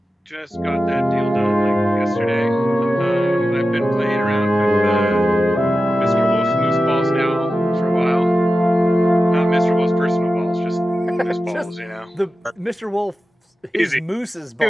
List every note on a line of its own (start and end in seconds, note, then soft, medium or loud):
0.53 0.91 F2 medium
0.53 2.11 G#3 medium
0.53 2.11 F4 medium
0.53 1.30 F5 medium
0.94 1.34 C3 medium
1.34 1.74 G#2 medium
1.34 2.17 C5 medium
1.75 2.15 G#2 medium
2.14 2.55 A#2 medium
2.14 2.96 A#3 medium
2.14 3.77 C#4 medium
2.14 3.80 C#5 medium
2.56 2.99 C3 medium
2.97 3.38 C#3 medium
2.97 3.79 F3 medium
3.39 3.82 A#2 medium
3.80 4.23 C3 medium
3.80 5.53 G#3 medium
3.80 5.53 G#4 medium
3.80 5.58 C5 medium
4.23 4.66 G#2 medium
4.66 5.10 G2 medium
5.10 5.55 F2 medium
5.56 6.05 C3 medium
5.56 6.35 G3 medium
5.56 6.35 E4 medium
5.56 7.50 E5 medium
6.03 6.53 A#2 medium
6.51 7.00 C3 medium
6.51 7.49 E3 medium
6.51 7.49 G4 medium
7.01 7.36 C#3 medium
7.50 11.53 F3 medium
7.50 11.53 A3 medium
7.50 11.53 F4 medium
7.50 11.53 F5 medium